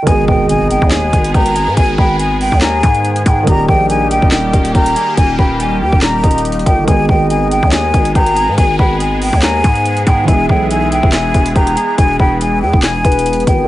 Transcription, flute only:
0.07 0.25 G#5 loud
0.28 0.46 G5 medium
0.49 0.68 G#5 medium
0.71 0.89 G5 medium
0.92 1.32 G#5 medium
1.35 1.74 A#5 medium
1.77 1.95 G#5 loud
1.98 2.16 G5 medium
2.19 2.38 G#5 medium
2.41 2.59 G5 medium
2.62 3.22 G#5 medium
3.26 3.44 G5 medium
3.47 3.65 A#5 loud
3.69 3.87 G5 loud
3.90 4.08 G#5 medium
4.11 4.29 G5 medium
4.32 4.72 G5 medium
4.75 5.15 A#5 loud
5.17 5.36 G#5 loud
5.39 5.57 G5 medium
5.60 5.78 G#5 medium
5.82 6.00 G5 medium
6.02 6.41 A#5 medium
6.66 6.84 G5 medium
6.88 7.06 G#5 loud
7.09 7.27 G5 medium
7.30 7.48 G#5 medium
7.51 7.69 G5 medium
7.73 8.13 G#5 medium
8.15 8.55 A#5 medium
8.58 8.76 G#5 loud
8.79 8.97 G5 medium
9.01 9.19 G#5 medium
9.22 9.40 G5 medium
9.43 10.03 G#5 medium
10.07 10.25 G5 medium
10.28 10.46 G#5 loud
10.50 10.68 G5 medium
10.71 10.89 G#5 medium
10.92 11.10 G5 medium
11.13 11.53 G#5 medium
11.56 11.96 A#5 medium
11.98 12.16 G#5 loud
12.20 12.38 G5 medium
12.41 12.59 G#5 medium
12.62 12.80 G5 medium
12.83 13.43 G#5 medium
13.47 13.65 G5 medium

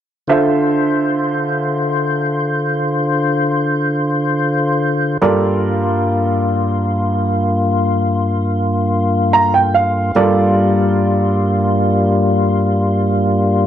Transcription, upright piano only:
0.29 5.18 D3 soft
0.29 5.18 F4 soft
0.29 5.18 A4 soft
0.29 5.18 C5 soft
0.29 5.18 E5 soft
5.22 10.11 G3 soft
5.22 10.11 F4 soft
5.22 10.11 A4 soft
5.22 10.11 A#4 soft
5.22 10.12 D5 soft
9.33 9.52 A#5 medium
9.54 9.73 G5 soft
9.74 10.13 F5 soft
10.16 13.67 G3 soft
10.16 13.67 F4 soft
10.16 13.67 A4 soft
10.16 13.67 A#4 soft
10.16 13.67 D5 soft

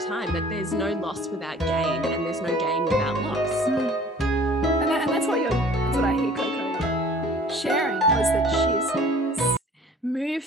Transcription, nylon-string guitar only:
0.00 0.19 F#4 soft
0.00 0.20 B4 soft
0.00 0.20 D#5 soft
0.29 0.71 E3 medium
0.71 1.07 D#4 soft
0.71 1.07 E4 soft
0.71 1.07 G#4 soft
1.16 1.51 D#4 soft
1.16 1.51 E4 soft
1.16 1.52 G#4 soft
1.60 2.02 E3 medium
2.04 2.38 B3 soft
2.04 2.38 E4 soft
2.04 2.39 G#4 soft
2.47 2.82 B3 soft
2.47 2.82 E4 soft
2.47 2.82 G#4 soft
2.90 3.32 G#3 medium
3.32 3.67 F#4 soft
3.32 3.67 G#4 soft
3.32 3.68 C5 soft
3.77 4.11 F#4 soft
3.77 4.11 G#4 soft
3.77 4.11 C5 soft
4.19 4.61 C#3 medium
4.62 4.97 C#4 soft
4.62 4.97 D#4 soft
4.62 4.97 E4 medium
5.06 5.40 C#4 soft
5.06 5.41 D#4 soft
5.06 5.41 E4 medium
5.49 5.91 B2 medium
5.93 6.27 B3 soft
5.93 6.27 C#4 soft
5.93 6.27 D#4 soft
6.36 6.70 B3 soft
6.36 6.71 C#4 soft
6.36 6.71 D#4 soft
6.79 7.21 E3 medium
7.23 7.57 E4 soft
7.23 7.57 F#4 soft
7.23 7.58 G#4 medium
7.65 8.00 E4 soft
7.65 8.00 F#4 soft
7.65 8.00 G#4 soft
8.08 8.50 C#3 soft
8.52 8.86 C#4 soft
8.52 8.86 E4 soft
8.52 8.87 G#4 soft
8.94 9.29 C#4 soft
8.94 9.29 E4 soft
8.94 9.30 G#4 soft
9.37 9.57 B2 medium

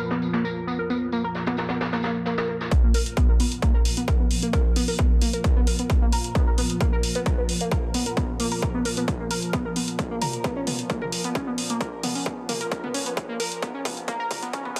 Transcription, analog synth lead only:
0.11 0.13 B3 medium
0.34 0.38 A#3 medium
0.44 0.47 A#4 loud
0.67 0.72 B3 medium
0.79 0.81 A#4 medium
0.90 0.93 B3 medium
1.12 1.17 A#3 loud
1.24 1.27 A#4 loud
1.47 1.51 B3 loud
1.58 1.61 A#4 medium
1.70 1.72 B3 medium
1.93 1.97 A#3 loud
2.04 2.11 A#3 medium
2.26 2.33 A#3 medium
2.38 2.45 A#3 medium
2.49 2.52 A#3 medium
2.83 2.88 A#3 loud
2.94 2.97 A#4 loud
3.17 3.22 B3 loud
3.29 3.32 A#4 medium
3.40 3.43 B3 medium
3.62 3.67 A#3 loud
3.74 3.77 A#4 loud
3.97 4.01 B3 medium
4.08 4.11 A#4 medium
4.20 4.22 B3 medium
4.43 4.47 A#3 loud
4.53 4.56 A#4 loud
4.76 4.81 B3 loud
4.88 4.91 A#4 medium
4.99 5.02 B3 medium
5.22 5.26 A#3 loud
5.33 5.36 A#4 loud
5.56 5.61 B3 loud
5.67 5.70 A#4 medium
5.79 5.82 B3 medium
6.02 6.06 A#3 loud
6.13 6.15 A#4 loud
6.35 6.40 B3 loud
6.47 6.50 A#4 medium
6.58 6.61 B3 medium
6.81 6.85 A#3 loud
6.93 6.95 A#4 loud
7.15 7.20 B3 loud
7.26 7.29 A#4 medium
7.38 7.41 B3 medium
7.61 7.65 A#3 loud
7.72 7.74 A#4 loud
7.94 7.99 B3 loud
8.06 8.09 A#4 medium
8.17 8.20 B3 medium
8.40 8.44 A#3 loud
8.52 8.54 A#4 loud
8.74 8.79 B3 loud
8.85 8.88 A#4 medium
8.97 9.00 B3 medium
9.20 9.24 A#3 loud
9.31 9.33 A#4 loud
9.53 9.58 B3 loud
9.65 9.68 A#4 medium
9.76 9.79 B3 medium
10.11 10.15 A#3 loud
10.22 10.24 A#4 loud
10.44 10.49 B3 loud
10.56 10.61 C#4 medium
10.67 10.70 B3 medium
10.90 10.94 A#3 loud
11.02 11.04 A#4 loud
11.24 11.29 B3 loud
11.35 11.40 C#4 medium
11.47 11.50 B3 medium
11.70 11.74 A#3 loud
11.81 11.84 A#4 loud
12.03 12.08 B3 loud
12.15 12.20 C#4 medium
12.26 12.29 B3 medium
12.49 12.54 A#3 loud
12.61 12.63 A#4 loud
12.83 12.88 B3 loud
12.94 12.99 C#4 medium
13.06 13.09 B3 medium
13.29 13.33 A#3 loud
13.40 13.43 A#4 loud
13.62 13.67 B3 loud
13.74 13.79 C#4 medium
13.85 13.88 B3 medium
14.08 14.13 A#3 loud
14.20 14.22 A#4 loud
14.42 14.47 B3 loud
14.53 14.58 C#4 medium
14.65 14.68 B3 medium

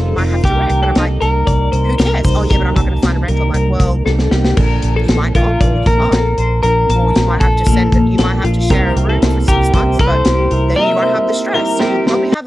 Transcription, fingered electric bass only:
0.00 0.13 F1 loud
0.17 0.39 F1 medium
0.44 0.65 C2 medium
0.70 0.91 C2 medium
0.96 1.17 C2 medium
1.22 1.43 C2 medium
1.47 1.68 C2 medium
1.73 1.94 C2 loud
1.99 2.20 C2 loud
2.24 2.46 C2 medium
2.51 2.72 C2 loud
2.76 2.97 C2 medium
3.03 3.24 C2 medium
3.29 3.50 C2 medium
3.54 3.75 C2 medium
3.80 4.01 C2 medium
4.06 4.27 C2 medium
4.32 4.53 C2 medium
4.58 4.79 A#1 medium
4.83 5.04 A#1 medium
5.09 5.30 A#1 medium
5.35 5.56 A#1 medium
5.61 5.82 A#1 medium
5.86 6.08 A#1 loud
6.11 6.33 A#1 medium
6.38 6.59 A#1 medium
6.64 6.85 A#1 loud
6.89 7.11 A#1 medium
7.16 7.37 A#1 medium
7.41 7.62 A#1 medium
7.67 7.88 A#1 loud
7.92 8.14 A#1 loud
8.19 8.40 A#1 medium
8.44 8.70 A#1 loud
8.70 8.92 C2 loud
8.96 9.18 C2 medium
9.22 9.43 C2 medium
9.48 9.69 C2 medium
9.74 9.95 C2 loud
10.00 10.21 C2 loud
10.26 10.47 C2 medium
10.52 10.73 C2 medium

